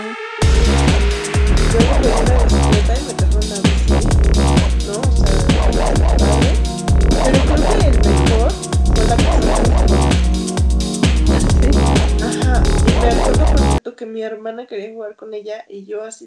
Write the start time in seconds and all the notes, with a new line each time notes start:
Already playing: riser
0.42 D#1 A#3 D#4 F4 F#4, kick, closed hi-hat, crash, downlifter, shaker
0.55 closed hi-hat, shaker
0.65 C#2, open hi-hat
0.78 shaker
0.87 F1, kick, snare, closed hi-hat, shaker
0.97 F#3, closed hi-hat, shaker
1.11 open hi-hat
1.24 closed hi-hat, shaker
1.34 kick, closed hi-hat, shaker
1.47 D#1, closed hi-hat, shaker
1.57 open hi-hat
1.70 kick, shaker
1.80 F#1, kick, snare, closed hi-hat, shaker
1.93 closed hi-hat, shaker
2.03 D#1, open hi-hat
2.17 shaker
2.22 F5
2.26 kick, closed hi-hat, shaker
2.39 closed hi-hat, shaker
2.49 C#2, open hi-hat
2.63 shaker
2.72 kick, snare, closed hi-hat, shaker
2.85 closed hi-hat, shaker
2.95 open hi-hat
3.08 closed hi-hat, shaker
3.19 kick, closed hi-hat, shaker
3.31 closed hi-hat, shaker
3.42 open hi-hat
3.55 shaker
3.64 kick, snare, closed hi-hat, shaker
3.78 closed hi-hat, shaker
3.88 C#2, open hi-hat
4.01 D#1, shaker
4.11 D#1 A#4, kick, closed hi-hat, shaker
4.24 closed hi-hat, shaker
4.34 C#2, open hi-hat
4.48 shaker
4.57 F1, kick, snare, closed hi-hat, shaker
4.70 closed hi-hat, shaker
4.80 open hi-hat
4.93 closed hi-hat, shaker
5.03 kick, closed hi-hat, shaker
5.16 D#1, closed hi-hat, shaker
5.26 open hi-hat
5.39 kick, shaker
5.49 F#1, kick, snare, closed hi-hat, shaker
5.62 closed hi-hat, shaker
5.73 D#1, open hi-hat
5.86 shaker
5.96 kick, closed hi-hat, shaker
6.09 closed hi-hat, shaker
6.19 C#2, open hi-hat
6.32 shaker
6.41 kick, snare, closed hi-hat, shaker
6.55 closed hi-hat, shaker
6.65 open hi-hat
6.78 closed hi-hat, shaker
6.88 D#1, kick, closed hi-hat, shaker
7.01 closed hi-hat, shaker
7.11 D#1, open hi-hat
7.25 shaker
7.34 D#2, kick, snare, closed hi-hat, shaker
7.47 closed hi-hat, shaker
7.57 D#1, open hi-hat
7.71 shaker
7.80 D#1, kick, closed hi-hat, shaker
7.93 closed hi-hat, shaker
8.03 C#2, open hi-hat
8.17 shaker
8.26 F1, kick, snare, closed hi-hat, shaker
8.39 closed hi-hat, shaker
8.50 open hi-hat
8.62 closed hi-hat, shaker
8.73 kick, closed hi-hat, shaker
8.85 D#1, closed hi-hat, shaker
8.96 open hi-hat
9.08 kick, shaker
9.18 F#1, kick, snare, closed hi-hat, shaker
9.32 closed hi-hat, shaker
9.42 D#1, open hi-hat
9.55 shaker
9.60 G#4
9.65 kick, closed hi-hat, shaker
9.78 closed hi-hat, shaker
9.88 C#2, open hi-hat
10.02 shaker
10.11 kick, snare, closed hi-hat, shaker
10.24 closed hi-hat, shaker
10.34 open hi-hat
10.47 closed hi-hat, shaker
10.57 kick, closed hi-hat, shaker
10.70 closed hi-hat, shaker
10.80 open hi-hat
10.94 shaker
11.03 kick, snare, closed hi-hat, shaker
11.16 closed hi-hat, shaker
11.26 C#2, open hi-hat
11.39 D#1, shaker
11.49 D#1 G#4, kick, closed hi-hat, shaker
11.62 closed hi-hat, shaker
11.73 C#2, open hi-hat
11.86 shaker
11.95 F1, kick, snare, closed hi-hat, shaker
12.09 closed hi-hat, shaker
12.19 open hi-hat
12.32 closed hi-hat, shaker
12.42 kick, closed hi-hat, shaker
12.55 D#1, closed hi-hat, shaker
12.65 open hi-hat
12.78 kick, shaker
12.88 F#1, kick, snare, closed hi-hat, shaker
13.01 closed hi-hat, shaker
13.11 D#1, open hi-hat
13.24 shaker
13.34 kick, closed hi-hat, shaker
13.47 closed hi-hat, shaker
13.57 C#2, open hi-hat
13.71 shaker